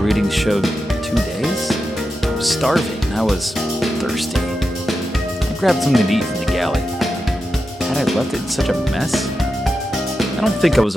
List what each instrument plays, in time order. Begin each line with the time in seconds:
Already playing: string machine D3, fm electric piano D4 F4 G#4 A#4 D5
0.10 slap bass D#2, fm electric piano D#3 A#3 F4 G4 D#5, grand piano A#4, kick, closed hi-hat, cowbell
0.24 closed hi-hat
0.37 slap bass D#2, kick, closed hi-hat
0.50 closed hi-hat
0.64 slap bass D#2, snare, cowbell
0.77 closed hi-hat
0.90 slap bass D#2, grand piano D5, kick, closed hi-hat
1.04 closed hi-hat
1.16 grand piano D#5, kick, closed hi-hat, cowbell
1.30 closed hi-hat
1.43 slap bass D#2, fm electric piano A#3 F4 G4 D#5, grand piano C5, closed hi-hat
1.57 closed hi-hat
1.70 slap bass D#2, snare, cowbell
1.83 closed hi-hat
1.96 slap bass D2, grand piano A#4, closed hi-hat
2.10 closed hi-hat
2.23 slap bass D#2, fm electric piano D#3 A#3 F4 G4 D#5, grand piano A#4, kick, closed hi-hat, cowbell
2.36 closed hi-hat
2.50 slap bass D#2, closed hi-hat
2.63 closed hi-hat
2.76 slap bass D#2, snare, cowbell
2.89 closed hi-hat
3.02 slap bass D#2, kick, closed hi-hat
3.16 closed hi-hat
3.29 kick, closed hi-hat, cowbell
3.42 closed hi-hat
3.55 slap bass D#2, fm electric piano A#3 F4 G4 D#5, closed hi-hat
3.69 closed hi-hat
3.82 slap bass D#2, snare, cowbell
3.95 closed hi-hat
4.09 slap bass D#2, closed hi-hat
4.22 closed hi-hat
4.35 slap bass F2, fm electric piano C4 F4 G#4 D#5, grand piano C5, kick, closed hi-hat, cowbell
4.48 closed hi-hat
4.62 slap bass F2, kick, closed hi-hat
4.75 closed hi-hat
4.88 slap bass F2, snare, cowbell
5.02 closed hi-hat
5.14 slap bass F2, grand piano D#5, kick, closed hi-hat
5.28 closed hi-hat
5.41 kick, closed hi-hat, cowbell
5.55 closed hi-hat
5.67 slap bass F2, fm electric piano C4 F4 G#4 D#5, grand piano F5, closed hi-hat
5.82 closed hi-hat
5.94 slap bass F2, grand piano D#5, snare, cowbell
6.08 closed hi-hat
6.20 slap bass D#2, grand piano C5, closed hi-hat
6.35 closed hi-hat
6.47 slap bass F2, fm electric piano C4 F4 G#4 D#5, grand piano D#5, kick, closed hi-hat, cowbell
6.61 closed hi-hat
6.66 grand piano G5
6.73 slap bass F2, grand piano F5, kick, closed hi-hat
6.88 closed hi-hat
6.93 grand piano G5
6.99 slap bass F2, grand piano F5, snare, cowbell
7.15 closed hi-hat
7.27 slap bass F2, kick, closed hi-hat
7.41 closed hi-hat
7.54 kick, closed hi-hat, cowbell
7.68 closed hi-hat
7.80 slap bass F2, fm electric piano C4 F4 G#4 D#5, closed hi-hat
7.94 closed hi-hat
8.07 slap bass F2, snare, cowbell
8.21 closed hi-hat
8.34 slap bass A#1, closed hi-hat
8.47 closed hi-hat
8.59 slap bass C2, fm electric piano C3 C4 D#4 G4 C#5, grand piano D5, kick, closed hi-hat, cowbell
8.67 fm electric piano D5
8.74 closed hi-hat
8.87 slap bass C2, kick, closed hi-hat
9.00 closed hi-hat
9.13 slap bass C2, grand piano D#5, snare, cowbell
9.27 closed hi-hat
9.39 slap bass C2, grand piano F5, kick, closed hi-hat
9.54 closed hi-hat
9.66 grand piano G5, kick, closed hi-hat, cowbell
9.80 closed hi-hat
9.92 slap bass C2, fm electric piano C4 D#4 G4 F5, grand piano D#5, closed hi-hat
10.07 closed hi-hat
10.19 slap bass C2, snare, cowbell
10.33 closed hi-hat
10.46 slap bass A#1, grand piano D5, closed hi-hat
10.59 closed hi-hat
10.72 slap bass C2, fm electric piano C3 C4 D#4 G4 D5, grand piano D5, kick, closed hi-hat, cowbell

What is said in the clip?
readings showed two days. I was starving and I was thirsty. I grabbed something to eat from the galley. Had I left it in such a mess? I don't think I was